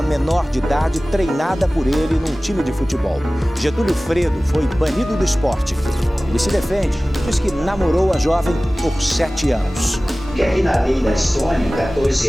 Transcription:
Already playing: analog synth pad F#3 C#4 E4 A#4, synth stab A#3, nylon-string guitar C#4
0.00 fm bass B1, synth stab C#4 E4 F#4 A#4, nylon-string guitar E4 A#4 C#5
0.31 fm bass E1, analog synth pad E3 B3 D#4 G#4, kick, closed hi-hat
0.63 nylon-string guitar B3 D#4 G#4 B4, synth stab B3 D#4 E4 G#4 B4
0.81 kick
0.96 closed hi-hat
1.28 nylon-string guitar B3 D#4 G#4 B4, synth stab B3 D#4 E4 G#4 A#4
1.61 fm bass E1, kick, closed hi-hat
1.93 nylon-string guitar B3 D#4 G#4 B4, synth stab B3 D#4 E4 G#4 C#5, cross-stick, snare
2.11 fm bass E1, kick, cross-stick
2.27 snare, closed hi-hat
2.58 fm bass G#1, nylon-string guitar B3 D#4 G#4 B4, synth stab B3 D#4 E4 G#4 B4
2.92 fm bass C#2, analog synth pad C#3 G#3 E4, soft synth lead C#5, kick, closed hi-hat
3.24 nylon-string guitar B3 E4 G#4 C#5, synth stab B3 C#4 E4 G#4 B4
3.41 soft synth lead A#4, kick
3.57 snare, closed hi-hat
3.74 soft synth lead B4
3.89 nylon-string guitar B3 E4 G#4 C#5, synth stab B3 C#4 E4 G#4 B4, soft synth lead C#5, kick, cross-stick, snare
4.22 fm bass C#2, soft synth lead A#4, kick, closed hi-hat
4.54 nylon-string guitar B3 E4 G#4 C#5, synth stab B3 C#4 E4 G#4 B4, soft synth lead B4, kick
4.72 fm bass A#1, cross-stick
4.87 soft synth lead D#5, cross-stick, snare, closed hi-hat
5.19 fm bass G#1, nylon-string guitar B3 E4 G#4 C#5, synth stab B3 C#4 E4 G#4 A#4
5.52 fm bass C#2, analog synth pad C#3 F4, soft synth lead C#5, kick, closed hi-hat
5.85 nylon-string guitar B3 F4 G#4 C#5, synth stab B3 C#4 F4 G#4 B4
6.02 soft synth lead A#4, kick
6.18 closed hi-hat
6.35 soft synth lead B4
6.50 nylon-string guitar B3 F4 G#4 C#5, synth stab B3 C#4 F4 G#4 B4, soft synth lead C#5, kick, cross-stick, snare
6.83 fm bass C#2, soft synth lead A#4, kick, closed hi-hat
7.15 nylon-string guitar B3 F4 G#4 C#5, synth stab B3 C#4 F4 G#4 B4, cross-stick, snare
7.33 fm bass A#1, soft synth lead B4, kick, cross-stick
7.48 soft synth lead C#5, closed hi-hat
7.80 fm bass C#2, nylon-string guitar B3 F4 G#4 C#5, synth stab B3 C#4 F4 G#4 B4, soft synth lead C#5
8.13 fm bass F#1, analog synth pad F#3 C#4 E4 A#4, synth bell F#5, kick, closed hi-hat
8.45 nylon-string guitar A#3 E4 F#4 C#5, synth stab A#3 C#4 E4 F#4 A#4, synth bell E5
8.64 kick
8.78 synth bell G#5, snare, closed hi-hat
9.11 nylon-string guitar A#3 E4 F#4 C#5, synth stab A#3 C#4 E4 F#4 G#4, synth bell F#5, kick, cross-stick, snare
9.44 fm bass F#1, synth bell F#5, kick, closed hi-hat
9.76 nylon-string guitar A#3 E4 F#4 C#5, synth stab A#3 C#4 E4 F#4 G#4, kick
9.94 fm bass E1, cross-stick
10.09 cross-stick, snare, closed hi-hat
10.41 fm bass B1, nylon-string guitar A#3 E4 F#4 C#5, synth stab A#3 C#4 E4 F#4 A#4
10.74 fm bass E1, analog synth pad E3 B3 D#4 G#4, kick, closed hi-hat
11.06 nylon-string guitar B3 E4 G#4 D#5, synth stab B3 D#4 E4 G#4 B4
11.24 kick
11.40 closed hi-hat
11.72 nylon-string guitar B3 E4 G#4 D#5, synth stab B3 D#4 E4 G#4 B4
12.05 fm bass E1, kick, closed hi-hat

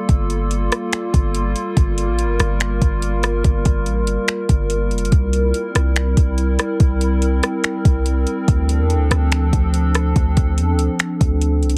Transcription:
Already playing: ambient pad G3 A#3 F4 A4
0.09 808-style bass G1, kick, closed hi-hat
0.30 closed hi-hat
0.51 closed hi-hat
0.72 cross-stick, closed hi-hat
0.93 finger snap, closed hi-hat
1.14 808-style bass G1, kick, closed hi-hat
1.35 closed hi-hat
1.56 closed hi-hat
1.77 808-style bass G1, ambient pad A#4, kick, closed hi-hat
1.98 closed hi-hat
2.08 808-style bass A1
2.19 closed hi-hat
2.24 808-style bass G1
2.40 808-style bass G1, cross-stick, closed hi-hat
2.60 finger snap, closed hi-hat
2.81 808-style bass G1, kick, closed hi-hat
3.02 closed hi-hat
3.23 cross-stick, closed hi-hat
3.44 808-style bass G1, kick, closed hi-hat
3.65 808-style bass G1, kick, closed hi-hat
3.86 808-style bass A1, closed hi-hat
4.02 808-style bass G1
4.07 closed hi-hat
4.28 finger snap, closed hi-hat
4.49 808-style bass G1, kick, closed hi-hat
4.70 closed hi-hat
4.91 808-style bass F1, closed hi-hat
4.98 808-style bass G1, closed hi-hat
5.05 closed hi-hat
5.12 808-style bass C2, ambient pad C4 E4, kick, closed hi-hat
5.33 closed hi-hat
5.54 closed hi-hat
5.75 808-style bass C2, cross-stick, closed hi-hat
5.96 finger snap, closed hi-hat
6.17 808-style bass C2, kick, closed hi-hat
6.38 closed hi-hat
6.59 cross-stick, closed hi-hat
6.80 808-style bass C2, kick, closed hi-hat
7.01 closed hi-hat
7.22 closed hi-hat
7.43 cross-stick, closed hi-hat
7.64 finger snap, closed hi-hat
7.85 808-style bass C2, kick, closed hi-hat
8.06 closed hi-hat
8.27 closed hi-hat
8.47 808-style bass D2, ambient pad F3 D4 A4, kick, closed hi-hat
8.69 closed hi-hat
8.79 808-style bass E2
8.90 closed hi-hat
8.95 808-style bass D2
9.11 808-style bass D2, cross-stick, closed hi-hat
9.32 finger snap, closed hi-hat
9.53 808-style bass D2, kick, closed hi-hat
9.74 closed hi-hat
9.95 cross-stick, closed hi-hat
10.16 808-style bass D2, kick, closed hi-hat
10.37 808-style bass D2, kick, closed hi-hat
10.58 808-style bass E2, closed hi-hat
10.74 808-style bass D2
10.79 closed hi-hat
10.99 finger snap, closed hi-hat
11.21 808-style bass D2, kick, closed hi-hat
11.41 closed hi-hat
11.63 808-style bass C2, closed hi-hat
11.70 808-style bass D2, closed hi-hat

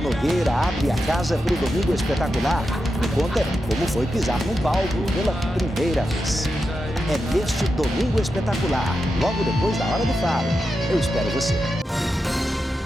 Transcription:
Already playing: picked electric bass D1, distorted electric guitar A2
0.11 picked electric bass D1, overdriven electric guitar D2 A2, kick
0.28 picked electric bass D1, overdriven electric guitar D2 A2, snare, crash
0.45 picked electric bass D1, overdriven electric guitar D2 A2, kick
0.62 picked electric bass D1, overdriven electric guitar D2 A2, kick
0.79 picked electric bass D1, overdriven electric guitar D2 A2, kick
0.96 picked electric bass D1, overdriven electric guitar D2 A2, kick, crash
1.14 picked electric bass D1, overdriven electric guitar D2 A2, kick
1.48 picked electric bass G#1, overdriven electric guitar G#2 D#3, kick
1.65 picked electric bass D1, overdriven electric guitar D2 A2, snare, crash
1.82 picked electric bass D1, overdriven electric guitar D2 A2, kick
2.00 picked electric bass D1, overdriven electric guitar D2 A2, kick
2.17 picked electric bass D1, overdriven electric guitar D2 A2, kick
2.34 picked electric bass D#1, overdriven electric guitar D#2 A#2, kick, crash
2.51 picked electric bass D1, overdriven electric guitar D2 A2, kick
2.68 picked electric bass D1, overdriven electric guitar D2 A2, kick
2.85 picked electric bass D1, overdriven electric guitar D2 A2, kick
3.03 picked electric bass D1, overdriven electric guitar D2 A2, snare, crash
3.20 picked electric bass D1, overdriven electric guitar D2 A2, kick
3.37 picked electric bass D1, overdriven electric guitar D2 A2, kick
3.54 picked electric bass D1, overdriven electric guitar D2 A2, kick
3.71 picked electric bass D1, overdriven electric guitar D2 A2, kick, crash
3.88 picked electric bass D1, overdriven electric guitar D2 A2, kick
4.22 picked electric bass G#1, overdriven electric guitar G#2 D#3, kick
4.39 picked electric bass D1, overdriven electric guitar D2 A2, snare, crash
4.56 picked electric bass D1, overdriven electric guitar D2 A2, kick
4.73 picked electric bass D1, overdriven electric guitar D2 A2, kick
4.91 picked electric bass D1, overdriven electric guitar D2 A2, kick
5.07 picked electric bass D#1, overdriven electric guitar D#2 A#2, kick, crash
5.25 picked electric bass D1, overdriven electric guitar D2 A2, kick
5.42 picked electric bass D1, overdriven electric guitar D2 A2, kick
5.59 picked electric bass D1, overdriven electric guitar D2 A2, kick
5.76 picked electric bass D1, overdriven electric guitar D2 A2, snare, crash
5.94 picked electric bass D1, overdriven electric guitar D2 A2, kick
6.11 picked electric bass D1, overdriven electric guitar D2 A2, kick
6.28 picked electric bass D1, overdriven electric guitar D2 A2, kick
6.44 picked electric bass D1, overdriven electric guitar D2 A2, kick, crash
6.63 picked electric bass D1, overdriven electric guitar D2 A2, kick
6.97 picked electric bass G#1, overdriven electric guitar G#2 D#3, kick
7.14 picked electric bass D1, overdriven electric guitar D2 A2, snare, crash
7.32 picked electric bass D1, overdriven electric guitar D2 A2, kick
7.48 picked electric bass D1, overdriven electric guitar D2 A2, kick
7.66 picked electric bass D1, overdriven electric guitar D2 A2, kick
7.84 picked electric bass D#1, overdriven electric guitar D#2 A#2, kick, crash
8.01 picked electric bass D1, overdriven electric guitar D2 A2, kick
8.18 picked electric bass D1, overdriven electric guitar D2 A2, kick
8.33 picked electric bass D1, overdriven electric guitar D2 A2
8.51 picked electric bass D#1, overdriven electric guitar D#2 A#2, snare
8.69 picked electric bass D1, overdriven electric guitar D2 A2, high tom
8.86 picked electric bass F1, overdriven electric guitar F2 C3 F3, mid tom
9.03 floor tom
9.19 picked electric bass A1, overdriven electric guitar A2 E3 A3, lead electric guitar A5
9.55 picked electric bass A1
9.73 lead electric guitar F5
9.89 picked electric bass A1
10.12 lead electric guitar E5
10.25 picked electric bass E2, lead electric guitar E5
10.56 picked electric bass A1, overdriven electric guitar A2 E3 A3
10.61 lead electric guitar C#5
10.92 picked electric bass A1
11.27 picked electric bass A1, lead electric guitar C#5
11.62 picked electric bass A1, lead electric guitar C#5
11.75 lead electric guitar D5

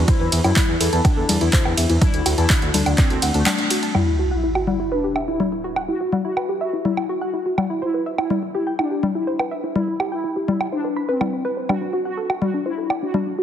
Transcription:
0.08 analog polysynth E4, synth pluck C5, kick, closed hi-hat, ride
0.20 detuned saw bass E2, synth pluck B4
0.32 detuned saw bass E2, synth pluck E5, open hi-hat, ride
0.44 detuned saw bass F#2, synth pluck E4, analog polysynth E4, closed hi-hat, low woodblock
0.56 synth pluck E4, kick, clap, closed hi-hat, ride, low conga
0.68 detuned saw bass E2, synth pluck E4
0.80 detuned saw bass E2, analog polysynth E4, synth pluck A4, open hi-hat, ride
0.93 detuned saw bass E2, synth pluck A5, closed hi-hat
1.05 analog polysynth D4, synth pluck E4, kick, closed hi-hat, ride, low woodblock
1.17 detuned saw bass E2, synth pluck A4
1.29 detuned saw bass E2, synth pluck A5, open hi-hat, ride, low conga
1.41 detuned saw bass E2, synth pluck E4, analog polysynth E4, closed hi-hat
1.53 synth pluck C5, kick, clap, closed hi-hat, ride
1.65 detuned saw bass E2, synth pluck B4, low woodblock
1.77 detuned saw bass E2, synth pluck E5, open hi-hat, ride
1.90 detuned saw bass E2, synth pluck E4, closed hi-hat
2.01 synth pluck D4, analog polysynth E4, kick, closed hi-hat, ride, low conga
2.14 detuned saw bass D2, synth pluck D4, closed hi-hat
2.26 detuned saw bass D2, synth pluck F#4, open hi-hat, ride, low woodblock
2.38 detuned saw bass E2, analog polysynth E4, synth pluck A5, closed hi-hat
2.50 synth pluck D4, kick, clap, closed hi-hat, ride
2.62 detuned saw bass D2, synth pluck F#4, closed hi-hat
2.74 detuned saw bass D2, analog polysynth D4, synth pluck A5, open hi-hat, ride, low conga
2.86 detuned saw bass D2, synth pluck D4, closed hi-hat, low woodblock
2.98 analog polysynth C4, synth pluck D5, kick, clap, closed hi-hat, ride
3.10 detuned saw bass D2, synth pluck A4, closed hi-hat
3.22 detuned saw bass D2, synth pluck F#5, open hi-hat, ride
3.34 detuned saw bass D2, analog polysynth A3, synth pluck D4, closed hi-hat
3.46 synth pluck D4, clap, closed hi-hat, ride, low conga, low woodblock
3.58 synth pluck D4, closed hi-hat
3.70 synth pluck F#4, open hi-hat, ride
3.83 synth pluck A5, closed hi-hat
3.95 synth pluck E4, analog polysynth E4, sub drop, low conga, low woodblock
4.07 synth pluck E4
4.19 synth pluck F#4
4.31 analog polysynth E4, synth pluck F#5
4.43 synth pluck E4
4.55 synth pluck F#4, low woodblock
4.67 analog polysynth E4, synth pluck F#5, low conga
4.80 synth pluck E4
4.92 analog polysynth D4, synth pluck B4
5.04 synth pluck G4
5.16 synth pluck E5, low woodblock
5.28 synth pluck E4, analog polysynth E4
5.40 synth pluck E4, low conga
5.52 synth pluck E4
5.64 synth pluck F#4
5.76 synth pluck F#5, low woodblock
5.88 synth pluck E4, analog polysynth F#4
6.01 synth pluck F#4
6.13 synth pluck F#5, low conga
6.25 synth pluck E4, analog polysynth F#4
6.37 synth pluck B4, low woodblock
6.49 synth pluck G4
6.61 analog polysynth F#4, synth pluck E5
6.73 synth pluck E4
6.85 synth pluck E4, analog polysynth E4, low conga
6.97 synth pluck E4, low woodblock
7.09 synth pluck F#4
7.21 analog polysynth F#4, synth pluck F#5
7.33 synth pluck E4
7.46 synth pluck F#4
7.58 synth pluck F#5, low conga, low woodblock
7.70 synth pluck E4
7.82 analog polysynth E4, synth pluck C5
7.94 synth pluck B4
8.06 synth pluck E5
8.18 synth pluck E4, analog polysynth E4, low woodblock
8.30 synth pluck E4, low conga
8.43 synth pluck E4
8.55 analog polysynth E4, synth pluck G4
8.67 synth pluck G5
8.79 analog polysynth D4, synth pluck E4, low woodblock
8.91 synth pluck G4
9.03 synth pluck G5, low conga
9.15 synth pluck E4, analog polysynth E4
9.27 synth pluck C5
9.39 synth pluck B4, low woodblock
9.51 synth pluck E5
9.63 synth pluck E4
9.76 synth pluck E4, analog polysynth E4, low conga
9.88 synth pluck E4
10.00 synth pluck G4, low woodblock
10.12 analog polysynth E4, synth pluck G5
10.24 synth pluck E4
10.36 synth pluck G4
10.48 analog polysynth E4, synth pluck G5, low conga
10.60 synth pluck E4, low woodblock
10.72 analog polysynth D4, synth pluck C5
10.84 synth pluck B4
10.96 synth pluck B5
11.09 analog polysynth C4, synth pluck B4
11.21 synth pluck E4, low conga, low woodblock
11.33 synth pluck C5
11.45 synth pluck B4
11.57 synth pluck C5
11.69 synth pluck D4, analog polysynth F#4, low conga, low woodblock
11.81 synth pluck D4
11.93 synth pluck F#4
12.05 analog polysynth F#4, synth pluck F#5
12.17 synth pluck A4
12.30 synth pluck F#4, low woodblock
12.42 analog polysynth F#4, synth pluck F#5, low conga
12.54 synth pluck D4
12.66 analog polysynth E4, synth pluck C5
12.78 synth pluck A4
12.90 synth pluck D5, low woodblock
13.02 synth pluck D4, analog polysynth F#4
13.14 synth pluck D4, low conga
13.26 synth pluck D4
13.38 synth pluck F#4

